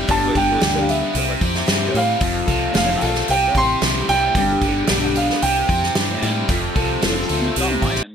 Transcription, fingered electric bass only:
0.09 G1
0.35 G1
0.62 D2
1.15 C2
1.41 F2
1.68 G2
1.94 A2
2.21 F1
2.47 C2
2.75 F1
3.03 B1
3.29 C2
3.54 A1
3.82 C2
4.09 C2
4.35 G1
4.62 G1
4.90 B1
5.43 C2
5.69 F2
5.96 G2
6.22 A2
6.48 F1
6.76 C2
7.03 F1
7.30 D2
7.56 C2
7.83 A1

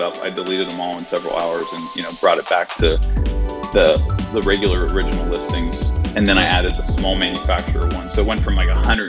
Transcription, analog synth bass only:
2.79 G1
3.72 D1
3.95 D2
4.10 G2
4.42 D1
4.65 E1
5.58 D1
5.81 B1
5.96 E2
6.28 D1
6.51 D1
7.44 C2
7.68 A1
7.82 D2
8.14 A1
8.37 A1

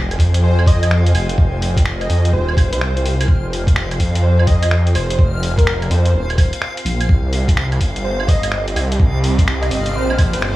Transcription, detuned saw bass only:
Already playing: F1
0.19 F2
1.14 F1
2.09 F2
2.33 D#1
2.72 C2
3.28 F1
4.00 F2
4.95 F1
5.90 F2
6.14 D#1
6.85 A#1
7.09 C2
7.81 G1
8.75 C2
9.71 G1
9.95 A#1
10.34 G1

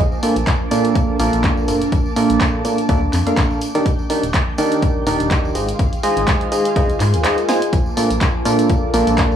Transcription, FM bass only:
0.36 A#1
1.20 A#1
1.33 A#1
1.68 F1
1.92 A#1
2.30 A#1
2.89 D2
3.13 F2
3.86 D#1
4.23 D#1
5.07 D#1
5.20 D#1
5.55 G#1
5.79 G#1
6.17 G#1
6.76 C2
7.00 G#2
7.14 D#2
7.73 A#1
8.11 A#1
8.94 A#1
9.07 A#1

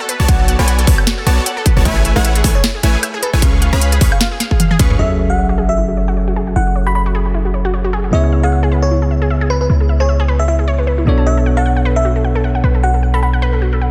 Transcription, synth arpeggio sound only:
0.00 A4
0.09 B4
0.20 A4
0.28 F#4
0.39 A4
0.48 F#5
0.59 A4
0.68 F#5
0.79 A4
0.87 B4
0.98 A4
1.07 F#4
1.18 A4
1.26 F#5
1.37 A4
1.46 F#5
1.57 A4
1.66 B4
1.77 A4
1.85 E4
1.96 G#4
2.05 E5
2.16 G#4
2.25 E5
2.35 G#4
2.44 A4
2.55 G#4
2.64 E4
2.75 G#4
2.83 E5
2.94 G#4
3.03 E5
3.14 G#4
3.23 A4
3.34 G#4
3.42 F4
3.53 G#4
3.62 F5
3.73 G#4
3.82 F5
3.92 G#4
4.01 B4
4.12 G#4
4.21 F4
4.32 G#4
4.40 F5
4.51 G#4
4.60 F5
4.71 G#4
4.80 B4
4.90 G#4
4.99 E4
5.10 F#4
5.19 C#5
5.30 F#4
5.38 C#5
5.49 F#4
5.58 G#4
5.69 F#4
5.78 E4
5.89 F#4
5.97 C#5
6.08 F#4
6.17 C#5
6.28 F#4
6.36 G#4
6.47 F#4
6.56 E4
6.67 F#4
6.76 C#5
6.86 F#4
6.95 C#5
7.06 F#4
7.15 G#4
7.26 F#4
7.34 E4
7.45 F#4
7.54 C#5
7.65 F#4
7.74 C#5
7.84 F#4
7.93 G#4
8.04 F#4
8.13 E4
8.24 G#4
8.32 E5
8.43 G#4
8.52 E5
8.63 G#4
8.72 B4
8.82 G#4
8.91 E4
9.02 G#4
9.11 E5
9.22 G#4
9.30 E5
9.41 G#4
9.50 B4
9.61 G#4
9.70 E4
9.81 G#4
9.89 E5
10.00 G#4
10.09 E5
10.20 G#4
10.28 B4
10.39 G#4
10.48 E4
10.59 G#4
10.68 C#5
10.79 B4
10.87 B4
10.98 E4
11.07 D5
11.18 A5
11.26 F#4
11.37 A4
11.46 F#5
11.57 A4
11.66 F#5
11.77 F#5
11.85 B4
11.96 A4
12.05 F#4
12.16 A4
12.24 F#5
12.35 A4
12.44 F#5
12.55 F#5
12.64 B4
12.75 A4
12.83 F#4
12.94 A4
13.03 F#5
13.14 A4
13.23 F#5
13.33 F#5
13.42 B4
13.53 A4
13.62 F#4
13.73 A4
13.81 F#5

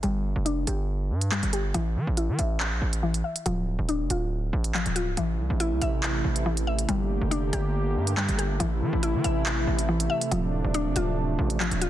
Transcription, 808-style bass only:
0.03 G1
0.36 F1
0.67 G1
1.10 G2
1.43 G1
1.74 A1
1.96 E3
2.07 A1
2.29 E3
2.39 A1
2.72 A#1
2.82 A1
3.46 D1
3.79 D1
4.00 F1
4.10 D1
4.53 A1
4.86 D1
5.07 C1
5.17 A1
5.39 C2
5.50 A1
5.71 C2
5.81 A1
6.24 A1
6.89 G1
7.21 F1
7.53 G1
7.96 G2
8.29 G1
8.60 A1
8.81 E3
8.93 A1
9.14 E3
9.24 A1
9.57 A#1
9.67 A1
10.31 D1
10.64 D1
10.86 F1
10.96 D1
11.39 A1
11.71 D1

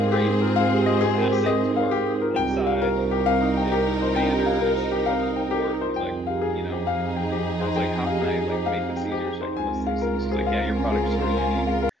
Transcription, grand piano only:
Already playing: F5
0.12 G4
0.41 A#4
0.56 F5
0.86 D#5
1.01 G#4
1.31 G4
1.46 D#5
1.76 F5
1.91 G4
2.21 A#4
2.36 G5
2.67 F5
2.82 A#4
3.11 G4
3.26 F5
3.57 G5
3.72 G4
4.02 C5
4.16 G5
4.46 F5
4.61 A#4
4.91 G4
5.06 F5
5.36 G5
5.51 G4
5.81 C5
5.96 G5
6.27 F5
6.42 G#4
6.72 G4
6.87 F5
7.16 G5
7.32 G4
7.61 C5
7.76 G5
8.06 F5
8.22 G#4
8.51 G4
8.66 F5
8.97 G5
9.12 G4
9.42 C5
9.57 G#5
9.87 F5
10.02 A#4
10.32 G#4
10.47 F5
10.77 G#5
10.92 G#4
11.22 C5
11.37 G#5
11.67 F5
11.82 A#4

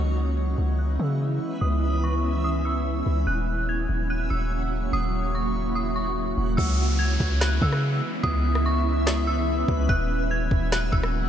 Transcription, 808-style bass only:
Already playing: C#2
0.58 C#2
0.99 C#3
1.62 C#2
3.06 C#2
3.27 D#1
3.89 D#1
4.31 D#1
4.93 D#1
6.37 D#1
6.58 C#2
7.20 C#2
7.62 C#3
8.24 C#2
9.68 C#2
9.89 D#1
10.51 D#1
10.93 D#1

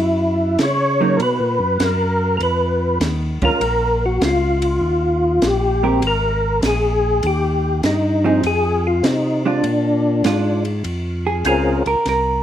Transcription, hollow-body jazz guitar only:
1.01 F#3 A#3 D#4
3.42 G#3 C#4 F4
5.83 G#3 C4 G4 A#4
8.24 F3 C4 D#4 G#4
9.46 G#3 D4 F4
10.25 G#3 D4 F4
11.27 G#4
11.48 G#4
11.87 A#4
12.09 A#4

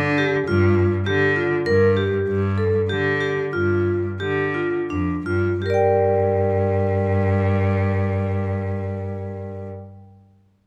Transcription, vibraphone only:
0.18 G4
0.47 F4
1.06 G4
1.36 F4
1.66 A#4
1.97 G4
2.58 A4
2.89 G4
3.21 G4
3.53 F4
4.20 G4
4.54 F4
4.90 D4
5.26 F4
5.62 G4 A#4
5.70 D5
5.74 G5

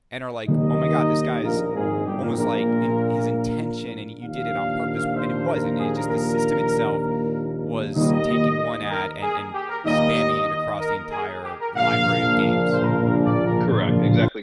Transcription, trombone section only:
0.47 D#3
1.42 A#2
1.76 G#2
2.08 G2
2.24 A#2
2.40 A#2
4.25 A#2 F3
7.97 A#2 G3
9.85 A#2 G3
11.75 A#2 F3
13.03 A#2 F3
13.67 A#2 F3

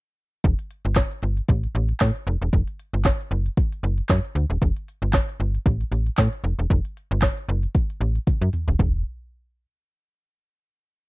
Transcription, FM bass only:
0.44 E1
0.85 G1
1.23 G1
1.49 A1
1.75 A1
2.01 A2
2.27 F1
2.42 E1
2.53 F1
2.93 G1
3.31 F#1
3.83 F#1
4.10 F#2
4.35 D2
4.50 D#1
4.62 E1
5.02 G1
5.40 G1
5.66 A1
5.92 A1
6.18 A2
6.44 F1
6.59 E1
6.70 F1
7.11 G1
7.49 F#1
8.01 A1
8.41 F#2
8.68 D#1
8.79 E1

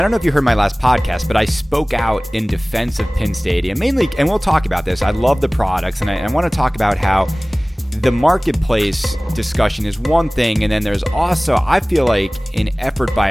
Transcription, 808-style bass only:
Already playing: C2
0.22 F1
0.47 F1
0.98 C2
1.73 F1
2.24 G#1
2.49 F1
3.00 C2
3.75 C2
4.26 F1
4.51 F1
5.02 C2
5.77 F1
6.27 C2
6.53 F1
7.03 C2
7.78 C2
8.29 F1
8.54 F1
9.04 C2
9.80 F1
10.30 G#1
10.56 F1
11.06 C2
11.81 C2
12.32 F1
12.57 F1
13.08 C2

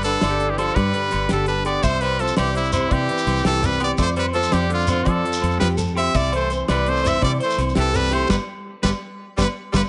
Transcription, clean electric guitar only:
0.04 B4
0.23 D5
0.58 C5
0.76 D5
0.95 B4
1.30 G4
1.48 A4
1.66 G4
1.84 E5
2.02 C5
2.20 C5
2.38 D5
2.73 C5
2.90 D5
3.44 G4
3.63 muted clean electric guitar stroke
3.82 G4
3.99 D5
4.17 C5
4.35 C5
4.53 D5
4.89 C5
5.06 D5
5.60 G4
5.77 A4
5.95 G4
6.15 E5
6.33 C5
6.51 C5
6.68 D5
7.04 C5
7.22 D5
7.40 C5
7.76 G4
7.94 A4
8.11 G4
8.29 G4 B4 D5
8.83 G4 B4 D5
9.37 G4 B4 D5
9.73 G4 B4 D5

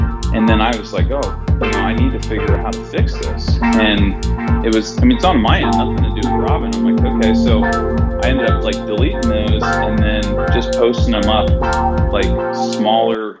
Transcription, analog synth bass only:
Already playing: D1
0.23 A#1
1.23 D1
1.48 G1
2.48 G1
3.23 D1
4.23 A#1
5.23 D1
5.48 G1
6.48 G1
7.23 D1
8.23 A#1
9.23 D1
9.48 G1
10.48 G1
11.23 D1
12.23 A#1

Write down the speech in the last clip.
And then I was like, oh, you know, I need to figure out how to fix this. And it was, I mean, it's on my end, nothing to do with Robin. I'm like, okay. So I ended up like deleting those and then just posting them up like smaller